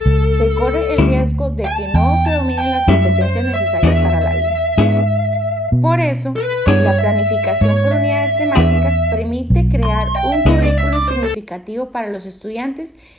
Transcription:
X:1
M:12/8
L:1/16
Q:3/8=64
K:Edor
V:1 name="Lead electric guitar"
A6 z4 a2 g2 a2 g2 e2 =c2 e2 | e12 z4 B2 c2 e4 | c2 e8 z4 =c'2 g e ^d =d e d =c A |]
V:2 name="Clean electric guitar"
z6 [A,,G,CE]2 z8 z2 [A,,G,CE]2 z4 | [E,B,D^G]2 z4 [E,B,DG]2 z8 z2 [E,B,DG]2 z4 | z6 [E,B,D^G]2 z8 z2 [E,B,DG]2 z4 |]
V:3 name="Fingered electric bass" clef=bass
C,,6 D,,6 E,,6 F,,6 | E,,6 ^G,,6 B,,6 =G,,6 | ^G,,6 E,,6 B,,,6 C,,6 |]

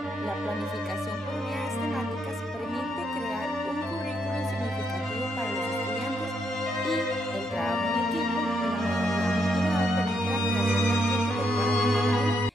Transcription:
X:1
M:6/8
L:1/8
Q:3/8=48
K:Fdor
V:1 name="Violin"
e3 B3 | b3 =a2 g | f3 c3 | [K:Ebm] b3 a2 g |
e'3 d'2 c' |]
V:2 name="Violin"
B c d e d e | d c d =e3 | c B c f e f | [K:Ebm] =d B d e3 |
B c B A3 |]
V:3 name="Viola"
D3 C B, E | D C D C3- | C6 | [K:Ebm] B,6 |
B,3 C3 |]
V:4 name="Cello" clef=bass
G,,6 | F,,3 G,,3 | A,,6 | [K:Ebm] F,,3 G,,3 |
=G,,3 A,,3 |]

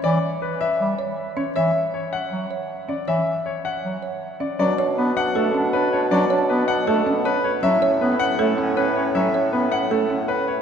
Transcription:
X:1
M:4/4
L:1/8
Q:1/4=158
K:Bm
V:1 name="Grand piano"
d z B e z3 c | e z c f z3 d | e z c f z3 d | d z B f A z B c |
d z B f A z B c | e z B f A z B c | e z B f A z B c |]
V:2 name="Marimba"
c z4 c z C | c z4 c z C | c z4 c z C | C c z2 A C c z |
C c z2 A C c z | C c z2 A C c z | C c z2 A C c z |]
V:3 name="Clarinet"
z8 | z8 | z8 | D D D D D D D D |
D D D D D D D z | C C C C C C C C | C C C C C C C z |]
V:4 name="Bass clarinet" clef=bass
E, z3 G, z3 | E, z3 F, z3 | E, z3 F, z3 | F, z B, z A, z3 |
F, z B, z A, z3 | F, z B, z A, z3 | F, z B, z A, z3 |]
V:5 name="Bassoon" clef=bass
z8 | z8 | z8 | B,,8- |
B,,8 | A,,8- | A,,8 |]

